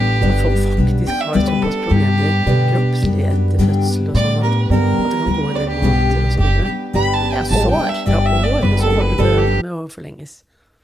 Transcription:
Already playing: upright bass A1, steel-string acoustic guitar G3 B3 D4 G4, pedal steel guitar B3 G4 D5, grand piano G4 B4 D5, fiddle G4
0.21 upright bass G1, steel-string acoustic guitar G2 D3 G3 B3 D4 G4, grand piano G4 B4 D5
0.49 steel-string acoustic guitar G3 B3 D4 G4
0.77 upright bass B1, steel-string acoustic guitar G3 B3 D4 G4
1.06 steel-string acoustic guitar G3 B3 D4 G4, fiddle G5, muted upright bass stroke
1.21 fiddle E5
1.33 upright bass D2, steel-string acoustic guitar G2 D3 G3 B3 D4 G4, fiddle D5
1.47 fiddle B4
1.62 steel-string acoustic guitar G3 B3 D4 G4, fiddle A4, muted upright bass stroke
1.90 upright bass G2, steel-string acoustic guitar G3 B3 D4 G4, fiddle G4
2.18 steel-string acoustic guitar G3 B3 D4 G4
2.46 steel-string acoustic guitar G2 D3 G3 B3 D4 G4, upright bass B2, grand piano G4 B4 D5
2.75 steel-string acoustic guitar G3 B3 D4 G4
3.03 upright bass F#2, steel-string acoustic guitar G3 B3 D4 G4
3.30 steel-string acoustic guitar G3 B3 D4 G4
3.59 upright bass G2, steel-string acoustic guitar G2 D3 G3 B3 D4 G4
3.87 steel-string acoustic guitar G3 B3 D4 G4
4.14 upright bass A2, steel-string acoustic guitar G3 B3 D4, fiddle D5
4.18 steel-string acoustic guitar G4
4.42 steel-string acoustic guitar B3 D4 G4, fiddle A#4
4.46 steel-string acoustic guitar G3
4.70 upright bass G2, steel-string acoustic guitar G2 D3 G3 B3 D4, grand piano B3 G4 D5, fiddle A#4
4.74 steel-string acoustic guitar G4
4.99 steel-string acoustic guitar G3 B3 D4 G4, muted upright bass stroke
5.26 upright bass D2, steel-string acoustic guitar G3 B3 D4 G4
5.54 steel-string acoustic guitar G3 B3 D4 G4, fiddle D5
5.68 fiddle G4
5.82 upright bass B1, steel-string acoustic guitar G2 D3 G3 B3 D4 G4
6.09 steel-string acoustic guitar G3 B3 D4 G4
6.38 upright bass F#1, steel-string acoustic guitar G3 B3 D4 G4, fiddle G4
6.66 steel-string acoustic guitar G3 B3 D4 G4, muted upright bass stroke
6.93 upright bass G1, steel-string acoustic guitar G2 D3 G3 B3 D4 G4, grand piano G4 B4 D5, fiddle B5
7.13 fiddle A5
7.22 steel-string acoustic guitar G3 B3 D4 G4
7.32 fiddle G5
7.49 upright bass A1, steel-string acoustic guitar G3 B3 D4 G4, fiddle A5
7.70 fiddle G5
7.77 steel-string acoustic guitar G3 B3 D4 G4, muted upright bass stroke
7.89 fiddle E5
8.06 upright bass G1, steel-string acoustic guitar G2 D3 G3 B3 D4 G4, fiddle D5
8.26 fiddle E5
8.34 steel-string acoustic guitar G3 B3 D4 G4
8.44 fiddle D5
8.61 upright bass F#1, steel-string acoustic guitar G3 B3 D4 G4, fiddle B4
8.81 fiddle A4
8.90 steel-string acoustic guitar G3 B3 D4 G4
9.00 fiddle B4
9.18 upright bass G1, steel-string acoustic guitar G2 D3 G3 B3 D4 G4, grand piano G4 B4 D5, fiddle A4
9.37 fiddle G4
9.45 steel-string acoustic guitar G3 B3 D4 G4

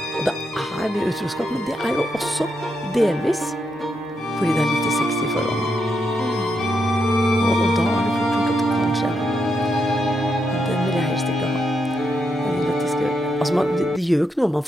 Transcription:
Already playing: cello D#3, violin D#6
0.13 viola G4, violin A#4
0.53 cello D#3, viola G4, violin A#4 C6
0.95 viola G4, violin A#4 A#5
1.37 viola G4, violin A#4 C6
1.77 cello D3, viola F4, violin A#4 D6
2.18 viola F4, violin A#4 A#5
2.58 viola F4, violin A5
2.63 violin A#4
2.98 cello D#3, viola D4, violin A#4 G5
3.41 viola D4, violin A#4
3.80 viola D4, violin A#4
4.18 cello A#2, viola D4, violin G4 D6
4.60 violin A#4
5.01 violin F4
5.37 cello A2, viola A3, violin F#4 C6
5.79 violin A#5
6.19 violin C6
6.59 cello G2, viola A#3, violin G4 D6
7.01 violin A4
7.43 violin A#4
7.86 cello A#2, viola D4, violin A#4 F5
8.70 violin G5
9.14 cello C3, viola D#4, violin G#4 G#5
10.48 viola D#4, violin G#4 F5
10.96 violin G5
11.97 cello D3, viola D4, violin A4 F#5

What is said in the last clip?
og det er mye utroskap. Men det er jo også delvis Fordi det er lite sex i forholdene. Og, og da er det fort gjort at det kan skje noe. Og den vil jeg helst ikke ha. Jeg vil at de skal Altså, man, det, det gjør jo ikke noe om man